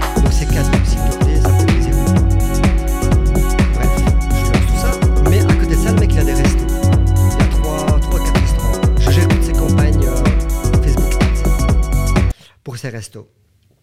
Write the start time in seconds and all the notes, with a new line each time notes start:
Already playing: C#4 F#4 F#5 G#5
0.02 clap, open hi-hat
0.16 A1, closed hi-hat, cabasa
0.26 F#1 F#3 C#4 C#5 F#5, kick, crash, cabasa
0.40 closed hi-hat, cabasa
0.49 F#1, open hi-hat
0.64 closed hi-hat, cabasa
0.73 F#2, kick, snare, cabasa
0.88 F#1, closed hi-hat, cabasa
0.97 open hi-hat
1.11 F#4, closed hi-hat, cabasa
1.21 F#4, kick, cabasa
1.35 G#1, closed hi-hat, cabasa
1.45 F#2, open hi-hat
1.59 E4, closed hi-hat, cabasa
1.68 F#1, kick, snare, cabasa
1.83 closed hi-hat, cabasa
1.92 open hi-hat
2.07 F#2, closed hi-hat, cabasa
2.16 kick, cabasa
2.30 closed hi-hat, cabasa
2.40 F#1 C#6, open hi-hat
2.54 closed hi-hat, cabasa
2.64 F#1, kick, snare, cabasa
2.78 closed hi-hat, cabasa
2.88 open hi-hat
3.02 F#1 F#4, closed hi-hat, cabasa
3.11 F#4, kick, cabasa
3.26 closed hi-hat, cabasa
3.35 F#1, open hi-hat
3.49 closed hi-hat, cabasa
3.59 kick, snare, cabasa
3.73 closed hi-hat, cabasa
3.83 F#1, open hi-hat
3.97 A1, closed hi-hat, cabasa
4.07 F#1, kick, cabasa
4.21 closed hi-hat, cabasa
4.30 F#1, open hi-hat
4.45 closed hi-hat, cabasa
4.54 F#2, kick, snare, cabasa
4.69 F#1, closed hi-hat, cabasa
4.78 open hi-hat
4.92 F#4, closed hi-hat, cabasa
5.02 F#4, kick, cabasa
5.16 G#1 F#4, closed hi-hat, cabasa
5.26 F#2 F#4, open hi-hat
5.40 E4, closed hi-hat, cabasa
5.49 F#1 E4, kick, snare, cabasa
5.64 closed hi-hat, cabasa
5.73 open hi-hat
5.88 F#2, closed hi-hat, cabasa
5.97 kick, cabasa
6.11 closed hi-hat, cabasa
6.21 F#1 E4 B5, open hi-hat
6.35 closed hi-hat, cabasa
6.44 F#1, kick, snare, cabasa
6.59 closed hi-hat, cabasa
6.69 open hi-hat
6.83 F#2, closed hi-hat, cabasa
6.93 kick, cabasa
7.07 closed hi-hat, cabasa
7.16 open hi-hat
7.30 F#1, closed hi-hat, cabasa
7.40 kick, snare, cabasa
7.54 closed hi-hat, cabasa
7.64 open hi-hat
7.78 closed hi-hat, cabasa
7.88 F#1 B4 E5, kick, cabasa
8.02 closed hi-hat, cabasa
8.12 F#1, open hi-hat
8.26 closed hi-hat, cabasa
8.35 F#2, kick, snare, cabasa
8.50 F#1, closed hi-hat, cabasa
8.59 open hi-hat
8.73 F#4, closed hi-hat, cabasa
8.83 F#4, kick, cabasa
8.97 G#1, closed hi-hat, cabasa
9.07 F#2, open hi-hat
9.21 E4, closed hi-hat, cabasa
9.30 F#1, kick, snare, cabasa
9.45 closed hi-hat, cabasa
9.54 open hi-hat
9.68 F#2, closed hi-hat, cabasa
9.78 kick, cabasa
9.92 closed hi-hat, cabasa
10.02 F#1 C#6, open hi-hat
10.16 closed hi-hat, cabasa
10.25 F#1, kick, snare, cabasa
10.40 closed hi-hat, cabasa
10.50 open hi-hat
10.64 F#1 F#4, closed hi-hat, cabasa
10.73 F#4, kick, cabasa
10.88 closed hi-hat, cabasa
10.97 F#1, open hi-hat
11.11 closed hi-hat, cabasa
11.21 kick, snare, cabasa
11.35 closed hi-hat, cabasa
11.45 F#1, open hi-hat
11.59 A1, closed hi-hat, cabasa
11.69 F#1, kick, cabasa
11.83 closed hi-hat, cabasa
11.92 F#1, open hi-hat
12.07 closed hi-hat, cabasa
12.16 F#2, kick, snare, cabasa